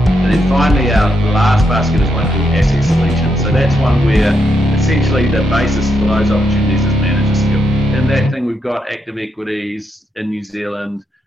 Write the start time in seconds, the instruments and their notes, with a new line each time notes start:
0.06 picked electric bass F#1, distorted electric guitar F#2, kick
0.31 snare, open hi-hat
0.70 picked electric bass C#1, distorted electric guitar C#2, kick
0.96 picked electric bass G#1, distorted electric guitar G#2, kick, open hi-hat
1.59 picked electric bass E1, distorted electric guitar E2, kick, open hi-hat
1.98 picked electric bass C#1, distorted electric guitar C#2, kick
2.23 picked electric bass E1, distorted electric guitar E2, open hi-hat
2.61 picked electric bass C#1, distorted electric guitar C#2, kick
2.87 picked electric bass E1, distorted electric guitar E2, snare
3.09 snare
3.26 high tom
3.39 high tom
3.51 picked electric bass C#1, distorted electric guitar C#2, mid tom
3.70 mid tom
3.89 floor tom
4.02 floor tom
4.15 picked electric bass C#1, distorted electric guitar C#2 G#2 C#3, kick, open hi-hat